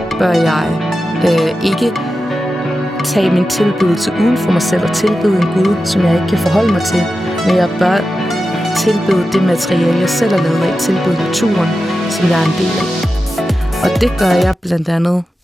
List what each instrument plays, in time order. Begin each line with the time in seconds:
Already playing: sub drop
0.11 clean electric guitar E3 A3 D4 F#4, string section E3 F#3 D4, supersaw synth A3 E4 F#4 D5 F#5, high woodblock
0.34 digital synth lead F#5
0.45 clean electric guitar E3 A3 D4 F#4, digital synth lead F#5
0.80 clean electric guitar E3 A3 D4 F#4
0.92 digital synth lead A5
1.14 clean electric guitar E3 A3 D4 F#4
1.27 digital synth lead A5
1.37 clean electric guitar E3 A3 D4 E4, digital synth lead A5, high woodblock
1.72 clean electric guitar E3 A3 D4 F#4, high woodblock
1.95 clean electric guitar D3 B3 C#4 F#4, string section D3 B3 C#5, supersaw synth B3 D4 F#4 C#5 F#5, high woodblock
2.29 clean electric guitar D3 B3 F#4 C#5
2.64 clean electric guitar D3 B3 C#4 F#4
2.99 clean electric guitar D3 B3 C#4 F#4, high woodblock
3.22 clean electric guitar D3 B3 C#4 E4
3.57 clean electric guitar D3 B3 C#4 F#4
3.80 clean electric guitar E3 G#3 B3 F#4, string section E3 F#3 G#3, supersaw synth G#3 E4 F#4 B4 F#5, high woodblock
4.14 clean electric guitar E3 G#3 B3 F#4
4.49 clean electric guitar E3 G#3 B3 F#4
4.84 clean electric guitar E3 G#3 B3 F#4
5.07 clean electric guitar E3 G#3 B3 E4, high woodblock
5.41 clean electric guitar E3 G#3 B3 F#4, high woodblock
5.64 string section F#2 A3, clean electric guitar E3 A3 C#4 F#4, supersaw synth A3 E4 F#4 C#5 F#5, high woodblock
5.99 clean electric guitar E3 A3 C#4 F#4
6.33 clean electric guitar E3 A3 C#4 F#4
6.46 digital synth lead C#5
6.68 clean electric guitar E3 A3 C#4 F#4, high woodblock
6.80 digital synth lead F#5
6.91 clean electric guitar E3 A3 C#4 E4, digital synth lead F#5
7.26 clean electric guitar E3 A3 C#4 F#4
7.38 digital synth lead E5
7.49 clean electric guitar E3 A3 D4 F#4, string section F#3 D4, supersaw synth A3 E4 F#4 D5 F#5, high woodblock
7.83 clean electric guitar E3 A3 D4 F#4
8.18 clean electric guitar E3 A3 D4 F#4
8.30 digital synth lead F#5
8.53 clean electric guitar E3 A3 D4 F#4
8.65 digital synth lead F#5
8.76 clean electric guitar E3 A3 D4 E4, digital synth lead A5, high woodblock
8.88 digital synth lead A5
9.10 clean electric guitar E3 A3 D4 F#4, high woodblock
9.33 clean electric guitar D3 B3 C#4 F#4, string section D3 B3 C#5, supersaw synth B3 D4 F#4 C#5 F#5, riser, high woodblock
9.68 clean electric guitar D3 B3 F#4 C#5
10.03 clean electric guitar D3 B3 C#4 F#4
10.37 clean electric guitar D3 B3 C#4 F#4, high woodblock
10.60 clean electric guitar D3 B3 C#4 E4
10.95 clean electric guitar D3 B3 C#4 F#4
11.18 clean electric guitar E3 G#3 B3 F#4, string section F#3 G#3 E4, supersaw synth G#3 E4 F#4 B4 F#5
11.53 clean electric guitar E3 G#3 B3 F#4
11.87 clean electric guitar E3 G#3 B3 F#4
12.22 clean electric guitar E3 G#3 B3 F#4
12.45 clean electric guitar E3 G#3 B3 F#4, high woodblock
12.68 clean electric guitar E3 G#3 B3 F#4
12.79 clean electric guitar E3 G#3 B3 F#4, high woodblock
13.03 string section F#2 E3 A4, clean electric guitar E3 A3 C#4 F#4, supersaw synth C#4 E4 F#4 A4 E5, synth pluck E5, kick, snare, closed hi-hat, riser, high woodblock
13.15 closed hi-hat
13.26 open hi-hat
13.37 clean electric guitar E3 A3 C#4 F#4, supersaw synth C#4 E4 F#4 A4 E5, synth pluck E5, closed hi-hat
13.49 kick, snare, closed hi-hat
13.61 supersaw synth C#4 E4 F#4 A4 F#5, synth pluck F#5, closed hi-hat
13.72 clean electric guitar E3 A3 C#4 F#4, open hi-hat
13.84 digital synth lead C#5, closed hi-hat
13.96 supersaw synth C#4 E4 F#4 A4 E5, synth pluck E5, kick, snare, closed hi-hat
14.06 clean electric guitar E3 A3 C#4 F#4, closed hi-hat, high woodblock
14.19 digital synth lead F#5, open hi-hat
14.30 clean electric guitar E3 A3 C#4 E4, supersaw synth C#4 E4 F#4 A4 E5, synth pluck E5, digital synth lead F#5, closed hi-hat
14.42 kick, snare, closed hi-hat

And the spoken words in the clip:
bør jeg øh, ikke tage min tilbedelse uden for mig selv og tilbede en Gud, som jeg ikke kan forholde mig til, men jeg bør tilbede det materiale, jeg selv har lavet af, tilbede naturen, som jeg er en del af. Og det gør jeg blandt andet